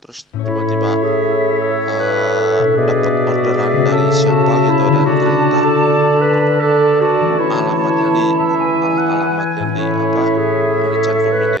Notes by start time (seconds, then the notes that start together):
0.33 A2 C#4 E4
0.39 C#5
0.44 A2 E4 C#5 E5
1.03 G#4
1.61 A4
1.99 B4
2.39 A4
2.59 B2
2.63 D4
2.68 E4
2.72 G#4 B4
2.77 B2 D5 E5
3.35 F#4
3.53 G#4
3.73 C#3
3.77 C#4
3.82 E4
3.86 A4
3.90 C#3 A4 E5 A5
4.30 F#4
4.69 E4
4.88 D3
4.92 A3
4.97 D4
5.01 A4
5.05 D3 F#4 D5 A5
5.64 A4
6.21 B4
6.59 A4 D5 A5
7.00 F#4 D5 A5
7.21 E3
7.25 A3
7.29 C#4
7.34 A4
7.38 E3 E4 C#5 A5
7.78 C#5
8.39 E3 E5
8.45 B3
8.49 E4
8.54 G#4 G#5
8.98 F#5
9.39 G#5
9.59 A2
9.64 C#4
9.69 E4
9.73 C#5
9.77 A2 E4 C#5 E5
10.37 G#4
10.95 A4
11.32 B4